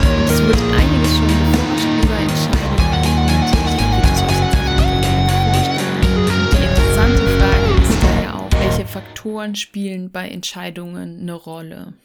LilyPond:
<<
  \new Staff \with { instrumentName = "Lead electric guitar" } { \time 4/4 \key ees \minor \tempo 4 = 120 des''8 bes'8 aes'8 ees'2~ ees'8~ | ees'8 r4 aes''16 ges''16 aes''16 ges''16 aes''16 ges''16 aes''16 ges''16 aes''16 ges''16 | aes''16 ges''16 aes''16 ges''16 aes''16 ges''16 ges''2 r8 | bes'16 aes'16 bes'8 des''8 bes'2 r8 |
r1 | }
  \new Staff \with { instrumentName = "Clean electric guitar" } { \clef bass \time 4/4 \key ees \minor <ees, bes, ees>8 <ees, bes, ees>8 <ees, bes, ees>8 <ees, bes, ees>8 <ees, bes, ees>8 <ees, bes, ees>8 <ees, bes, ees>8 <ees, bes, ees>8 | <bes, ees>8 <ees, bes, ees>8 <ees, bes, ees>8 <ees, bes, ees>8 <ees, bes, ees>8 <ees, bes, ees>8 <ees, bes, ees>8 <ees, bes, ees>8 | <ges, des ges>8 <ges, des ges>8 <ges, des ges>8 <ges, des ges>8 <ges, des ges>8 <ges, des ges>8 <ges, des ges>8 <ges, des ges>8 | <ges, des ges>8 <ges, des ges>8 <ges, des ges>8 <ges, des ges>8 <ges, des ges>8 <ges, des ges>8 <ges, des ges>8 <ges, des ges>8 |
<ees, bes, ees ges bes ees'>8 r8 <ees, bes, ees ges bes ees'>8 r2 r8 | }
  \new Staff \with { instrumentName = "Overdriven electric guitar" } { \clef bass \time 4/4 \key ees \minor <ees, bes, ees>8 <ees, bes, ees>8 <ees, bes, ees>8 <ees, bes, ees>8 <ees, bes, ees>8 <ees, bes, ees>8 <ees, bes, ees>8 <ees, bes, ees>8 | <ees, bes, ees>8 <ees, bes, ees>8 <ees, bes, ees>8 <ees, bes, ees>8 <ees, bes, ees>8 <ees, bes, ees>8 <ees, bes, ees>8 <ees, bes, ees>8 | <ges, des ges>8 <ges, des ges>8 <ges, des ges>8 <ges, des ges>8 <ges, des ges>8 <ges, des ges>8 <ges, des ges>8 <ges, des ges>8 | <ges, des ges>8 <ges, des ges>8 <ges, des ges>8 <ges, des ges>8 <ges, des ges>8 <ges, des ges>8 <ges, des ges>8 <ges, des ges>8 |
<ees, bes, ees ges bes ees'>8 r8 <ees, bes, ees ges bes ees'>8 r2 r8 | }
  \new Staff \with { instrumentName = "Fingered electric bass" } { \clef bass \time 4/4 \key ees \minor ees,4 bes,,8 ees,2 r8 | ees4 des,8 ees,4. ees,8 aes,,8 | ges,,4 des,8 ges,,2 r8 | ges,4 ees,,8 ges,,4 ges,,8 f,,8 ees,,8 |
ees,,8 r8 ees,,8 r2 r8 | }
  \new DrumStaff \with { instrumentName = "Drums" } \drummode { \time 4/4 <hh bd>8 hh8 <hh bd sn>8 <hh bd>8 hh8 hh8 <hh sn>8 hh8 | <hh bd>8 hh8 <hh bd sn>8 <hh bd>8 hh8 hh8 <hh bd sn>8 hh8 | <hh bd>8 hh8 <hh bd>8 <hh bd>8 hh8 hh8 hh8 hh8 | <hh bd>8 hh8 <hh bd>8 <hh bd>8 bd16 bd8 bd16 bd8 bd16 sn16 |
<bd sn>4 <cymc bd>4 r4 r4 | }
>>